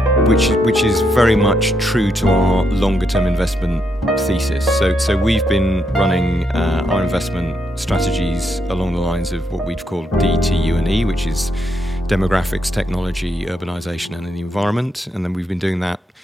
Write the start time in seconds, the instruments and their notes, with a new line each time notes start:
Already playing: upright bass C2, grand piano A3 C4 D#4 G4 D5 D#5 F5 G5 G#5 A5
0.06 grand piano C5
0.16 grand piano A3 C4 D#4 F#4
0.30 grand piano A#4
0.45 upright bass D2
0.51 grand piano A4
0.75 grand piano G#4
0.95 grand piano A4
1.18 grand piano B4
1.34 upright bass A1
1.40 grand piano C5
2.22 upright bass G1, grand piano A#3 C#4 F4
2.26 grand piano G4 A#4 F5
3.15 grand piano D#5
4.02 upright bass C#2, grand piano C#4 F4
4.08 grand piano A#4 D#5
4.67 grand piano C#5
5.08 grand piano D#5
5.21 grand piano C#5
5.35 grand piano C5
5.47 grand piano C#5
5.88 upright bass C2
5.95 grand piano A#4 F5
6.54 grand piano A#3 C4 F4 G4
6.85 upright bass A#1
6.91 grand piano D#5
7.88 upright bass G1, grand piano C4 D#4
7.93 grand piano F4 A#4 F5
8.47 grand piano A#4
8.98 grand piano C5
9.59 grand piano D#5
9.74 muted upright bass stroke
10.11 upright bass F1, grand piano F2 F3 G#3 D#4 G4
10.18 grand piano F5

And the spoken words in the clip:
which which is very much true to our longer term investment thesis. So so we've been running uh, our investment strategies along the lines of what we've called DTU&E, which is demographics, technology, urbanization, and the environment, and then we've been doing that